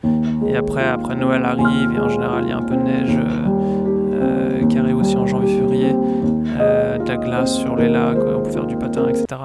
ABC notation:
X:1
M:4/4
L:1/8
Q:1/4=77
K:Fdor
V:1 name="Felt piano"
z4 [ac'f']4 | z8 | z e2 c B c2 B |]
V:2 name="Felt piano"
E,, A, F C E,, A, F C | E,, G, G C E,, G, G C | E,, A, F C E,, A, F C |]